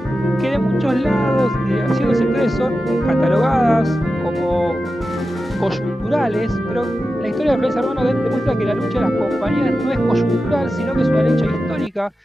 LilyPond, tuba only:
\new Staff \with { instrumentName = "Tuba" } { \clef bass \time 6/8 \key bes \major \tempo 4. = 121 c,4. c,4. | c,4. c,4. | d,4. d,4. | ees,4. ees,4. |
f,4. f,4. | f,4. c,4. | bes,,4. f,4. | a,,4. a,,4. |
bes,,4. bes,,4. | a,,4. a,,4. | bes,,4. f,4. | ees,4. f,4. | }